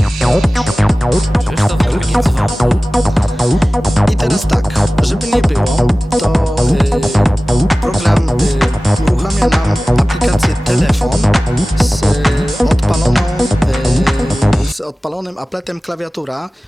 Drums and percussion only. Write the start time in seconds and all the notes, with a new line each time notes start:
0.10 closed hi-hat
0.21 open hi-hat
0.33 closed hi-hat
0.44 kick, closed hi-hat
0.55 closed hi-hat
0.67 open hi-hat
0.78 closed hi-hat
0.89 kick, closed hi-hat
1.01 closed hi-hat
1.12 open hi-hat
1.24 closed hi-hat
1.35 kick, closed hi-hat
1.41 closed hi-hat
1.46 closed hi-hat
1.57 open hi-hat
1.69 closed hi-hat
1.80 kick, closed hi-hat
1.92 closed hi-hat
2.03 open hi-hat
2.14 closed hi-hat
2.26 kick, closed hi-hat
2.37 closed hi-hat
2.48 open hi-hat
2.60 closed hi-hat
2.71 kick, closed hi-hat
2.83 closed hi-hat
2.94 open hi-hat
3.05 closed hi-hat
3.16 kick, closed hi-hat
3.22 closed hi-hat
3.28 closed hi-hat
3.39 open hi-hat
3.51 closed hi-hat
3.62 kick, closed hi-hat
3.73 closed hi-hat
3.85 open hi-hat
3.96 closed hi-hat
4.07 kick, closed hi-hat
4.19 closed hi-hat
4.30 open hi-hat
4.42 closed hi-hat
4.53 kick, closed hi-hat
4.64 closed hi-hat
4.76 open hi-hat
4.87 closed hi-hat
4.98 kick, closed hi-hat
5.04 closed hi-hat
5.10 closed hi-hat
5.21 open hi-hat
5.33 closed hi-hat
5.44 kick, closed hi-hat
5.55 closed hi-hat
5.66 open hi-hat
5.78 closed hi-hat
5.89 kick, closed hi-hat
6.01 closed hi-hat
6.12 open hi-hat
6.24 closed hi-hat
6.35 kick, closed hi-hat
6.46 closed hi-hat
6.57 open hi-hat
6.69 closed hi-hat
6.80 kick, closed hi-hat
6.86 closed hi-hat
6.92 closed hi-hat
7.03 open hi-hat
7.14 closed hi-hat
7.26 kick, closed hi-hat
7.37 closed hi-hat
7.48 open hi-hat
7.60 closed hi-hat
7.71 kick, clap, closed hi-hat
7.83 closed hi-hat
7.94 open hi-hat
8.05 closed hi-hat
8.16 kick, closed hi-hat
8.28 closed hi-hat
8.39 open hi-hat
8.51 closed hi-hat
8.62 kick, clap, closed hi-hat
8.68 closed hi-hat
8.73 closed hi-hat
8.85 open hi-hat
8.96 closed hi-hat
9.07 kick, closed hi-hat
9.19 closed hi-hat
9.30 open hi-hat
9.42 closed hi-hat
9.53 kick, clap, closed hi-hat
9.65 closed hi-hat
9.76 open hi-hat
9.87 closed hi-hat
9.98 kick, closed hi-hat
10.10 clap, closed hi-hat
10.21 open hi-hat
10.33 closed hi-hat
10.44 kick, clap, closed hi-hat
10.50 closed hi-hat
10.55 closed hi-hat
10.66 open hi-hat
10.78 closed hi-hat
10.89 kick, closed hi-hat
11.01 closed hi-hat
11.12 open hi-hat
11.24 closed hi-hat
11.35 kick, clap, closed hi-hat
11.46 closed hi-hat
11.57 open hi-hat
11.69 closed hi-hat
11.80 kick, closed hi-hat
11.92 closed hi-hat
12.03 open hi-hat
12.14 closed hi-hat
12.26 kick, clap, closed hi-hat
12.31 closed hi-hat
12.37 closed hi-hat
12.48 open hi-hat
12.60 closed hi-hat
12.71 kick, closed hi-hat
12.83 closed hi-hat
12.94 open hi-hat
13.05 closed hi-hat
13.16 kick, clap, closed hi-hat
13.28 closed hi-hat
13.39 open hi-hat
13.51 closed hi-hat
13.62 kick, closed hi-hat
13.74 clap, closed hi-hat
13.85 open hi-hat
13.96 closed hi-hat
14.07 kick, clap, closed hi-hat
14.13 closed hi-hat
14.19 closed hi-hat
14.30 open hi-hat
14.42 closed hi-hat
14.53 kick, closed hi-hat, crash
14.64 closed hi-hat